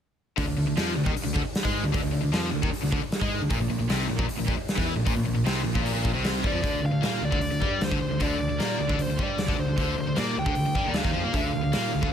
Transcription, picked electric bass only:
0.38 0.47 D2 medium
0.48 0.56 D2 medium
0.57 0.66 D2 medium
0.67 0.76 D2 medium
0.77 0.95 F2 medium
0.98 1.05 D2 medium
1.06 1.15 D#2 loud
1.26 1.35 D2 medium
1.36 1.45 D2 medium
1.45 muted picked electric bass stroke soft
1.65 1.83 G#2 loud
1.84 1.93 D2 medium
1.95 2.03 D2 medium
2.04 2.13 D2 medium
2.14 2.23 D2 medium
2.24 2.33 D2 medium
2.33 2.51 F2 medium
2.54 2.62 D2 medium
2.64 2.72 D#2 loud
2.74 muted picked electric bass stroke soft
2.83 2.92 D2 medium
2.92 3.01 D2 medium
3.03 muted picked electric bass stroke soft
3.22 3.39 G#2 loud
3.41 3.50 D2 medium
3.50 3.59 A#1 medium
3.60 3.69 A#1 medium
3.70 3.79 A#1 medium
3.81 3.89 A#1 medium
3.91 4.08 C2 medium
4.10 4.18 A#1 medium
4.19 4.28 A#1 loud
4.39 4.47 A#1 medium
4.48 4.57 A#1 medium
4.59 muted picked electric bass stroke soft
4.77 4.96 E2 medium
4.97 5.06 A#1 medium
5.07 5.16 A#1 medium
5.17 5.26 A#1 medium
5.27 5.35 A#1 medium
5.36 5.45 A#1 medium
5.46 5.64 C2 medium
5.66 5.75 A#1 medium
5.75 5.84 A#1 loud
5.86 5.94 A#1 medium
5.95 6.04 A#1 loud
6.05 6.14 A#1 medium
6.15 6.42 C2 loud
6.44 6.53 G2 medium
6.55 6.63 F2 medium
6.64 6.82 D2 medium
6.84 6.92 D2 medium
6.93 7.01 D2 medium
7.02 7.20 A#2 medium
7.22 7.31 D2 medium
7.32 7.41 D2 medium
7.42 7.51 D2 medium
7.52 7.61 D2 medium
7.62 7.80 G2 medium
7.81 7.90 D2 medium
7.91 8.00 D2 medium
8.01 8.10 D2 medium
8.11 8.20 D2 medium
8.21 8.38 D2 medium
8.39 8.49 D2 medium
8.51 8.58 D2 medium
8.59 8.77 A#2 medium
8.79 8.88 D2 medium
8.89 8.98 D2 medium
8.98 9.07 D2 medium
9.08 9.17 D2 medium
9.19 9.37 G2 medium
9.38 9.47 D2 medium
9.49 9.57 D2 medium
9.58 9.67 D2 medium
9.68 9.77 D2 medium
9.78 9.96 D2 medium
9.98 10.06 D2 medium
10.07 10.16 D2 medium
10.18 10.35 A#2 medium
10.37 10.46 D2 medium
10.46 10.55 D2 loud
10.58 10.66 D2 medium
10.68 10.74 D2 medium
10.75 10.84 G2 medium
10.87 10.95 D#2 medium
10.97 11.04 D2 medium
11.05 11.14 D#2 medium
11.16 11.24 F2 medium
11.27 11.33 A#2 medium
11.34 11.52 D2 medium
11.56 11.64 D2 medium
11.65 11.73 D2 medium
11.76 11.93 A#2 medium
11.95 12.02 D2 medium
12.03 12.12 D2 medium

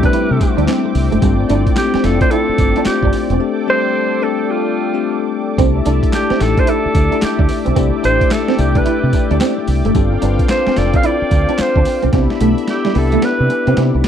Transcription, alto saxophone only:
0.05 0.55 B4 medium
1.78 2.06 G4 medium
2.05 2.21 A4 loud
2.21 2.33 C5 loud
2.31 2.86 A4 loud
2.86 3.28 G4 medium
3.70 4.25 C5 loud
4.24 4.52 A4 loud
4.51 5.32 F4 medium
6.15 6.44 G4 loud
6.42 6.61 A4 loud
6.59 6.71 C5 loud
6.69 7.25 A4 loud
7.24 7.67 G4 medium
8.05 8.34 C5 loud
8.32 8.62 A4 loud
8.60 8.78 G4 medium
8.77 9.31 B4 medium
10.50 10.80 C5 medium
10.78 10.97 D5 loud
10.96 11.07 F5 loud
11.06 11.63 D5 loud
11.62 12.05 C5 medium
12.70 12.99 G4 medium
12.98 13.27 A4 loud
13.25 13.78 B4 loud

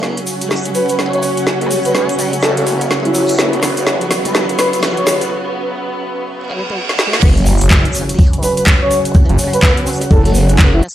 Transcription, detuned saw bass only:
0.00 0.15 F#1 medium
1.61 1.69 F#1 loud
2.43 2.89 F#1 medium
2.91 3.13 F#1 medium
3.15 3.27 F#1 loud
3.29 3.37 A1 medium
3.39 3.75 F#1 loud
3.77 3.99 F#1 loud
7.23 7.59 F#1 loud
7.61 7.83 F#1 loud
9.29 9.37 F#1 loud
10.11 10.57 F#1 loud
10.59 10.81 F#1 loud

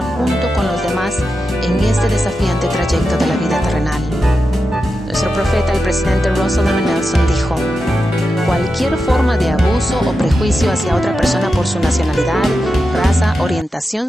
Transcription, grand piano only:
0.16 0.26 F#3 medium
0.16 0.25 A3 medium
0.16 0.26 C4 soft
0.16 0.26 E4 medium
1.68 1.78 F3 medium
1.68 1.78 A#3 medium
1.68 1.78 B3 medium
1.68 1.78 D4 medium
2.89 3.00 F#3 medium
2.89 2.99 A3 medium
2.89 3.00 C4 medium
2.89 3.00 E4 medium
3.30 3.77 F#3 medium
3.30 3.77 A3 medium
3.30 3.77 C4 medium
3.30 3.77 E4 medium
4.11 4.21 G3 medium
4.11 4.21 A3 medium
4.11 4.21 D4 medium
4.11 4.21 F4 medium
4.23 4.51 G3 medium
4.23 4.51 A3 soft
4.23 4.51 D4 soft
4.23 4.52 D#4 medium
4.53 4.70 G3 medium
4.53 4.70 A3 soft
4.53 4.70 D4 soft
4.53 4.70 D#4 medium
6.35 6.81 G3 medium
6.35 6.81 B3 soft
6.35 6.81 D4 medium
6.35 6.81 F#4 medium
7.57 7.88 G3 medium
7.57 7.88 B3 soft
7.57 7.88 D4 medium
7.57 7.88 F#4 medium
9.40 9.58 F#3 medium
9.40 9.58 A3 medium
9.40 9.58 C4 soft
9.40 9.58 E4 medium
10.01 10.18 G3 medium
10.01 10.18 B3 soft
10.01 10.19 C#4 soft
10.01 10.19 E4 medium
10.50 10.61 A3 medium
10.50 10.61 C4 medium
10.50 10.61 D4 medium
10.50 10.61 E4 soft
10.50 10.61 F#4 medium
12.32 12.43 A3 medium
12.32 12.43 B3 medium
12.32 12.43 D4 medium
12.32 12.43 F4 medium
12.32 12.43 G4 medium
12.63 12.73 A3 medium
12.63 12.74 C4 medium
12.63 12.73 D4 medium
12.63 12.74 E4 medium
12.63 12.74 A4 medium

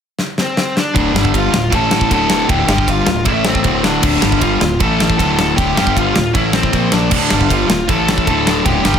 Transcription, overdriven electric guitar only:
0.94 1.12 D2 medium
0.94 1.13 A2 loud
0.94 1.12 D3 loud
1.13 1.51 G2 medium
1.13 1.52 D3 medium
1.13 1.52 G3 loud
1.52 1.68 D2 medium
1.52 1.68 A2 medium
1.70 2.08 A2 loud
1.70 2.09 E3 loud
1.70 2.10 A3 loud
2.09 2.47 D2 medium
2.09 2.47 A2 loud
2.09 2.48 D3 loud
2.48 2.67 D2 loud
2.48 2.68 A2 loud
2.48 2.67 D3 loud
2.67 3.06 G2 loud
2.67 3.06 D3 loud
2.67 3.06 G3 medium
3.06 3.25 D2 medium
3.06 3.25 A2 medium
3.25 3.63 A2 medium
3.25 3.64 E3 loud
3.25 3.64 A3 loud
3.64 4.00 D2 loud
3.64 4.02 A2 loud
3.64 4.02 D3 loud
4.02 4.21 D2 loud
4.02 4.21 A2 loud
4.02 4.21 D3 loud
4.21 4.60 G2 medium
4.21 4.60 D3 loud
4.21 4.60 G3 loud
4.60 4.76 D2 medium
4.60 4.76 A2 medium
4.79 5.17 A2 loud
4.79 5.18 E3 loud
4.79 5.18 A3 loud
5.18 5.54 D2 loud
5.18 5.55 A2 loud
5.18 5.56 D3 loud
5.56 5.74 D2 loud
5.56 5.75 A2 loud
5.56 5.75 D3 loud
5.75 6.13 G2 medium
5.75 6.14 D3 medium
5.75 6.14 G3 loud
6.14 6.30 D2 medium
6.14 6.30 A2 medium
6.33 6.72 A2 loud
6.33 6.72 E3 loud
6.33 6.72 A3 loud
6.72 7.10 A#2 medium
6.72 7.10 F3 loud
6.72 7.11 A#3 loud
7.10 7.29 D2 medium
7.10 7.30 A2 loud
7.10 7.29 D3 loud
7.30 7.68 G2 medium
7.30 7.68 D3 loud
7.30 7.68 G3 loud
7.68 7.84 D2 medium
7.68 7.84 A2 medium
7.88 8.26 A2 medium
7.88 8.26 E3 medium
7.88 8.26 A3 loud
8.26 8.63 D2 loud
8.26 8.64 A2 loud
8.26 8.64 D3 loud
8.64 8.83 D2 loud
8.64 8.83 A2 loud
8.64 8.83 D3 loud
8.83 8.98 G2 medium
8.83 8.98 D3 loud
8.83 8.98 G3 loud

